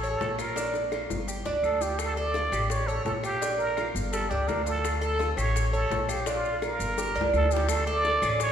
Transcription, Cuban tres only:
0.03 C#5
0.38 F4
0.56 D4
0.92 F4
1.28 G4
1.46 D4
1.81 F4
2.17 A4
2.35 F4
2.52 G4
2.88 C#5
3.23 F4
3.42 D4
3.77 F4
4.13 G4
4.31 D4
4.66 F4
5.01 A4
5.19 F4
5.37 G4
5.73 C#5
6.09 F4
6.27 D4
6.62 F4
6.98 G4
7.15 D4
7.52 F4
7.87 A4
8.23 C#4

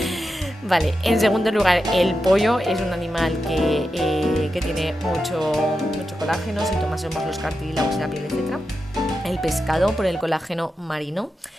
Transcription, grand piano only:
1.08 F3 A3 B3 E4 F4 B4 D5 F5
1.23 G4 D5 E5 G5
1.88 A4 E5 F5 A5
2.00 F3 A3 B3 E4
2.41 F4 B4 D5 F5
2.66 F4 B4 D5 F5
3.19 F3 A3 B3 E4
3.45 G4 D5 E5 G5
3.57 F#3 B3 C4 E4 B4 C5 E5
3.99 F#4 C5 D5 F#5
4.23 F#3 B3 C4 F#4
4.64 D4 A4 B4 D5
5.04 A4 E5 F#5 A5
5.18 F4 F5
5.58 G4 D5 D#5 G5
5.80 G3 A3 D4 D#4
6.21 D#4 A4 B4 D#5
6.61 A4 D5 D#5 A5
6.75 F#4 F#5
7.15 G4 D5 E5 G5
7.77 G3 B3 D4 G4 D5 E5 G5
8.31 G3 B3 C#4 F#4
8.96 G3 B3 C#4 A4 A5
9.11 G5
9.36 F#5
9.51 E5
9.76 C#5
9.90 D5
10.15 F#5

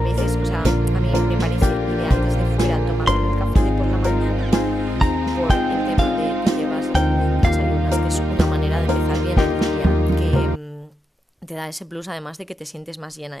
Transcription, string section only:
Already playing: D3 F3 A#3 F4
3.56 G#3 C4 D#4 F4
7.44 G3 A#3 F4

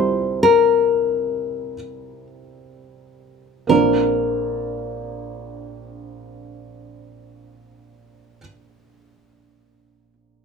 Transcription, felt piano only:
Already playing: C2 C3 G3 C4 E4 A#4
3.67 A#1 A#3 C4 D4 A#4

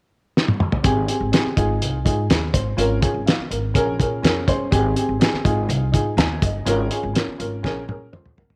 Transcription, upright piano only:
0.83 C4 G4 G#4
1.08 C4 G4 G#4
1.32 C4 G4 G#4
1.56 D#4 F4 G#4
2.05 D#4 F4 G#4
2.30 G#4
2.54 C5
2.77 C#4 F4 A#4
3.01 C#4 F4 G#4
3.26 F5
3.50 A#4
3.74 C#4 G#4 A#4
3.98 C#4 G#4 A#4
4.22 C#4 G#4 A#4
4.47 C#4 G#4 C5
4.71 C4 G4 G#4
4.96 C4 G4 G#4
5.19 C4 G4 G#4
5.44 D#4 F4 G#4
5.92 D#4 F4 G#4
6.18 G#5
6.43 D#5
6.65 C#4 F4 A#4
6.89 C#4 F4 G#4
7.14 C#4 F4 A#4
7.38 C#4 F4 A#4
7.63 C#4 G#4 A#4
7.88 C#4 G#4 A#4
8.13 C5
8.37 A#4

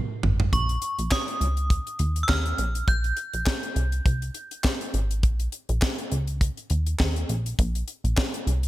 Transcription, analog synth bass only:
0.23 G#1
0.53 A#1
0.99 A#1
1.41 C#2
2.00 D#2
2.29 D#2
2.58 A#1
2.88 A#1
3.34 A#1
3.76 C2
4.06 C2
4.94 G#1
5.23 A#1
5.69 A#1
6.12 C#2
6.70 D#2
7.00 D#2
7.29 A#1
7.59 A#1
8.04 A#1
8.47 C2

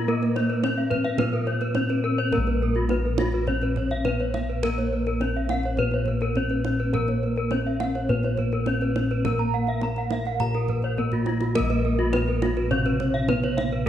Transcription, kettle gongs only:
Already playing: A#2
0.08 A#4
0.62 B3
1.18 A#2
1.75 B3
2.32 A#4
2.38 A#1
2.91 B3
4.06 B3
4.63 A#4
5.20 B3
5.78 A#2
6.36 B3
6.93 A#4
7.52 B3
8.09 A#2
8.67 B3
9.25 A#4
9.82 B3
10.40 A#2
10.98 B3
11.55 A#4
11.60 A#1
12.13 B3
13.28 B3

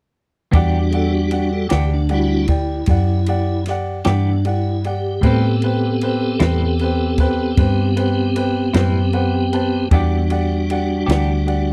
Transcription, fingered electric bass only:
0.54 E2
1.72 D2
2.88 F#2
4.06 G2
5.23 A2
6.40 E2
7.58 G2
8.74 F#2
9.92 E2
11.08 D2

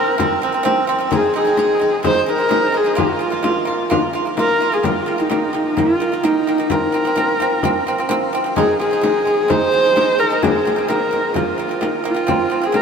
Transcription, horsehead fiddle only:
Already playing: A#4
1.12 G#4
1.36 G#4
2.06 C5
2.21 C5
2.30 A#4
2.78 G#4
2.99 F4
4.41 A#4
4.74 G#4
4.86 F4
5.21 D#4
5.33 D#4
5.79 F4
6.24 D#4
6.71 A#4
8.56 G#4
8.79 G#4
9.50 C5
10.20 A#4
10.43 G#4
10.89 A#4
11.37 F4
12.08 F4
12.66 G#4
12.76 A#4

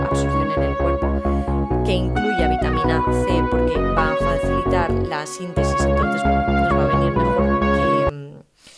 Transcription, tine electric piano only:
0.11 G#3 C#4 F4
0.34 G#3 C#4 D#4
0.57 G#3 C#4 F4
0.79 G#3 C#4 F4
1.02 G#3 C#4 F4
1.25 G#3 C#4 F4 F5
1.48 G#3 C#4 F4 G#5
1.70 B3 D#4 F#4 G#5
2.16 B3 D#4 G#4
2.39 B3 D#4 F#4
2.61 B3 D#4 F#4
2.84 B3 D#4 F#4
3.07 B3 D#4 F#4
3.30 B3 D#4 F#4
3.52 B3 D#4 F4
3.75 A#3 C#4 F#4
3.98 A#3 C#4 F#4
4.20 A#3 C#4 G#4
4.43 A#3 C#4 F#4
4.66 A#3 C#4 F#4
4.89 A#3 C#4 F#4
5.57 G#3 C#4 F4
5.79 G#3 C#4 F4
6.02 G#3 C#4 F4
6.25 G#3 C#4 F4
6.48 G#3 C#4 F4
6.70 G#3 C#4 F4
6.93 G#3 C#4 F4
7.16 G#3 C#4 F4
7.39 G#3 C#4 F4
7.61 G#3 C#4 F4
7.84 G#3 C#4 F4

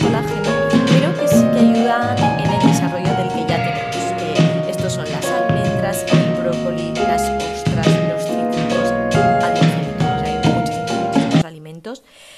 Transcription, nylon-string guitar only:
0.03 D#4
0.46 muted nylon-string guitar stroke
0.73 C4
0.89 muted nylon-string guitar stroke
1.33 A#3
1.60 A#3
2.21 D#4
2.63 C#4
3.08 muted nylon-string guitar stroke
3.34 D#4
10.46 D#4
10.90 muted nylon-string guitar stroke
11.15 C#4
11.32 muted nylon-string guitar stroke

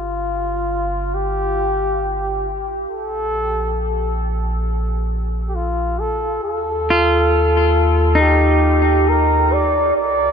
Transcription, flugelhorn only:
Already playing: F4
1.15 G4
2.90 A4
5.48 G4
5.55 F4
5.99 A4
6.44 A4
8.20 G4
9.09 A#4
9.52 D5
9.96 D5

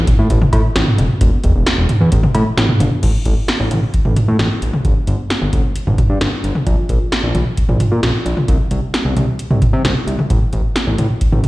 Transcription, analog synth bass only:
0.19 A2
0.30 A1
0.53 A2
0.76 A1
0.99 F1
1.21 E1
1.44 E1
1.55 E1
1.78 E1
2.01 E2
2.12 A1
2.35 A2
2.58 A1
2.80 G1
3.03 A1
3.26 A1
3.60 A1
3.71 A1
4.05 A1
4.28 A2
4.39 A1
4.62 A1
4.85 G1
5.08 G1
5.42 G1
5.53 G1
5.87 G1
6.10 G2
6.21 G1
6.44 G1
6.67 A#1
6.89 A#1
7.23 A#1
7.35 A#1
7.69 A#1
7.92 A#2
8.03 A#1
8.26 A#1
8.48 C2
8.71 C2
9.05 C2
9.16 C2
9.51 C2
9.73 C3
9.85 C2
10.07 C2
10.30 A1
10.53 A1
10.87 A1
10.98 A1
11.32 A1

